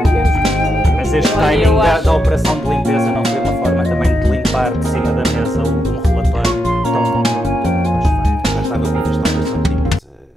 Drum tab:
HH |x--x--x--x--x--x--x--x--x--x--|x--x--x--x--x--x--x--x--x--x--|x--x--x--x--x--x--x--x--x--x--|x--x--x--x--x--x--x--x--x--x--|
SD |------o-----------o-----------|------o-----------o--o--------|------o-----------o-----------|------o-----------o-----------|
T1 |------------------------------|------------------------------|------------------------------|------------------------------|
FT |------------------------------|------------------------------|------------------------------|------------------------------|
BD |o--o--------o-----------o-----|o--o--------------------------|o--o--------------------------|o--o--------------------------|

HH |x--x--x--x--x--x--x--x--------|
SD |------o-----------o--o--------|
T1 |------------------------o-----|
FT |----------------------------o-|
BD |o--o--------------------o-o---|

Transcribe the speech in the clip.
é menos, quer dizer, não, não Mas este Olha, timing da, acho... da, operação de limpeza não foi uma forma também de limpar de cima da mesa um relatório tão comprometedor para as falhas. Já estava prevista a operação de limpeza.